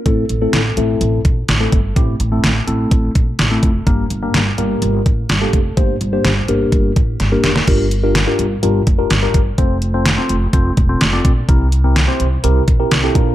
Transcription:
<<
  \new Staff \with { instrumentName = "Tine electric piano" } { \time 4/4 \key g \dorian \tempo 4 = 126 <a c' e' a'>8 r16 <a c' e' a'>8 r16 <a c' e' a'>4 r8. <a c' e' a'>8 r16 | <a c' e' g'>8 r16 <a c' e' a'>8 r16 <a c' e' a'>4 r8. <a c' e' a'>8 r16 | <bes d' g' bes'>8 r16 <bes d' g' bes'>8 r16 <bes d' g' bes'>4 r8. <bes d' g' a'>8 r16 | <bes d' g' c''>8 r16 <bes d' g' c''>8 r16 <bes d' g' bes'>4 r8. <bes d' g' bes'>8 r16 |
<d' f' g' bes'>8 r16 <d' f' g' bes'>16 r16 <d' f' g' bes'>8 r16 <d' f' g' bes'>8 r16 <d' f' g' bes'>16 r16 <d' f' g' bes'>8 r16 | <c' f' a' c''>8 r16 <c' f' a' c''>16 r16 <c' f' a' c''>8 r16 <c' f' a' c''>8 r16 <c' f' a' c''>16 r16 <c' f' a' d''>8 r16 | <c' e' g' bes'>8 r16 <c' e' g' bes'>16 r16 <c' e' g' c''>8 r16 <c' e' g' bes'>8 r16 <c' e' g' bes'>16 r16 <c' e' g' a'>16 <bes d' f' bes'>8 | }
  \new Staff \with { instrumentName = "Upright bass" } { \clef bass \time 4/4 \key g \dorian a,,8 a,,8 a,,8 a,,8 a,,8 bes,,8 a,,8 g,,8 | a,,8 a,,8 a,,8 a,,8 a,,8 bes,,8 a,,8 f,,8 | g,,8 g,,8 g,,8 g,,8 g,,8 a,,8 g,,8 f,,8 | g,,8 g,,8 g,,8 g,,8 g,,8 a,,8 g,,8 f,,8 |
g,,4~ g,,16 r16 g,,8 g,,8 f,,8 g,,8 g,,8 | f,,4~ f,,16 r16 f,,8 f,,8 e,,8 f,,8 bes,,8 | c,4~ c,16 r16 c,8 c,8 bes,,8 c,8 bes,,8 | }
  \new DrumStaff \with { instrumentName = "Drums" } \drummode { \time 4/4 <hh bd>8 hh8 <hh sn>8 hh8 hh8 <hh bd>8 <hh sn>8 <hh bd>8 | <hh bd>8 hh8 <hh sn>8 hh8 <hh bd>8 <hh bd>8 <hh sn>8 <hh bd>8 | <hh bd>8 hh8 <hh sn>8 hh8 hh8 <hh bd>8 <hh sn>8 <hh bd>8 | <hh bd>8 hh8 <hh sn>8 hh8 <hh bd>8 <hh bd>8 <hh sn>8 <hh sn>16 sn16 |
<cymc hh bd>8 hh8 <hh sn>8 hh8 hh8 <hh bd>8 <hh sn>8 <hh bd>8 | <hh bd>8 hh8 <hh sn>8 hh8 <hh bd>8 <hh bd>8 <hh sn>8 <hh bd>8 | <hh bd>8 hh8 <hh sn>8 hh8 hh8 <hh bd>8 <hh sn>8 <hh bd>8 | }
>>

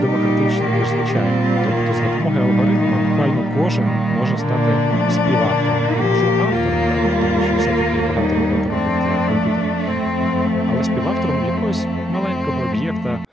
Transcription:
<<
  \new Staff \with { instrumentName = "Cello" } { \time 4/4 \key ees \lydian \tempo 4 = 55 g'4 f'4 ees'4. r8 | d'4. g'8 f'4. ees'8 | d'4 c'2 r4 | }
  \new Staff \with { instrumentName = "Cello" } { \time 4/4 \key ees \lydian ees'8 bes8 c'8 bes8 g4 g4 | bes8 a8 bes4 bes2 | a2.~ a8 r8 | }
  \new Staff \with { instrumentName = "Cello" } { \clef bass \time 4/4 \key ees \lydian g8 ees8 g8 ees8 g8 ees8 g8 ees8 | d8 f8 d8 f8 bes8 g8 bes8 g8 | c'8 a8 c'8 a8 c'8 a8 c'8 a8 | }
  \new Staff \with { instrumentName = "Cello" } { \clef bass \time 4/4 \key ees \lydian bes,4 bes,4 bes,4 bes,4 | bes,4 bes,4 ees,4 ees,4 | f,4 f,4 f,4 f,4 | }
>>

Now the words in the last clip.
демократичне, ніж звичайне. Тобто, з допомогою алгоритму буквально кожен може стати співавтором. Я не кажу автором, так тому що все-таки багато роботи робить е, комп'ютер, е, але співавтором якогось маленького об'єкта.